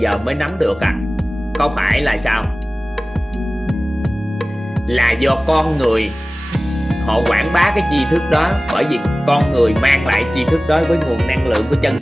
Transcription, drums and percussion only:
0.12 cross-stick loud
0.12 closed hi-hat medium
0.48 closed hi-hat medium
0.83 kick loud
0.83 closed hi-hat medium
1.19 kick medium
1.19 closed hi-hat medium
1.55 cross-stick loud
1.55 closed hi-hat medium
1.91 kick loud
1.91 closed hi-hat medium
2.26 closed hi-hat medium
2.44 kick medium
2.62 closed hi-hat medium
2.98 cross-stick loud
2.98 closed hi-hat medium
3.16 kick medium
3.33 closed hi-hat medium
3.69 kick loud
3.69 closed hi-hat medium
4.05 kick medium
4.05 closed hi-hat medium
4.41 cross-stick loud
4.41 closed hi-hat medium
4.76 kick medium
4.76 closed hi-hat medium
5.12 closed hi-hat medium
5.29 kick medium
5.47 closed hi-hat medium
5.84 cross-stick loud
5.84 closed hi-hat medium
6.19 closed hi-hat medium
6.55 kick loud
6.55 closed hi-hat medium
6.55 crash loud
6.90 kick loud
6.90 closed hi-hat medium
7.26 clap loud
7.26 closed hi-hat medium
7.62 kick loud
7.62 closed hi-hat medium
7.98 closed hi-hat medium
8.16 cross-stick medium
8.33 kick loud
8.33 closed hi-hat medium
8.51 kick medium
8.69 clap loud
8.69 closed hi-hat medium
9.05 kick loud
9.05 closed hi-hat medium
9.41 kick loud
9.41 closed hi-hat medium
9.76 kick loud
9.76 closed hi-hat medium
10.12 clap loud
10.12 closed hi-hat medium
10.48 kick loud
10.48 closed hi-hat medium
10.84 closed hi-hat medium
11.01 cross-stick medium
11.19 kick medium
11.19 closed hi-hat medium
11.37 kick loud
11.55 clap loud
11.55 closed hi-hat medium
11.73 kick loud
11.91 closed hi-hat medium

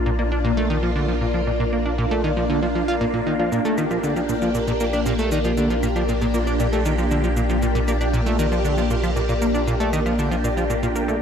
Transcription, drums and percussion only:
3.52 shaker medium
3.65 shaker soft
3.78 claves medium
3.78 shaker medium
3.91 claves soft
3.91 shaker soft
4.04 shaker medium
4.16 shaker soft
4.29 shaker medium
4.42 shaker soft
4.55 shaker medium
4.68 shaker soft
4.80 shaker medium
4.93 claves medium
4.93 shaker soft
5.06 shaker medium
5.19 shaker soft
5.32 shaker medium
5.45 shaker soft
5.57 shaker medium
5.70 shaker soft
5.83 claves medium
5.83 shaker medium
5.96 claves medium
5.96 shaker soft
6.09 shaker medium
6.21 shaker soft
6.34 shaker medium
6.47 shaker soft
6.60 shaker medium
6.73 shaker soft
6.85 shaker medium
6.98 shaker soft
7.11 shaker medium
7.24 shaker soft
7.37 shaker medium
7.50 shaker soft
7.62 shaker medium
7.75 shaker soft
7.88 claves medium
7.88 shaker medium
8.01 claves medium
8.01 shaker soft
8.14 shaker medium
8.26 shaker soft
8.39 shaker medium
8.52 shaker soft
8.65 shaker medium
8.78 shaker soft
8.91 shaker medium
9.04 claves medium
9.04 shaker soft
9.16 shaker medium
9.29 shaker soft
9.42 shaker medium
9.55 shaker soft
9.67 shaker medium
9.80 shaker soft
9.93 claves medium
9.93 shaker medium
10.06 claves medium
10.06 shaker soft
10.19 shaker medium
10.32 shaker soft
10.45 shaker medium
10.57 shaker soft
10.70 shaker medium
10.83 shaker soft
10.96 shaker medium
11.09 shaker soft

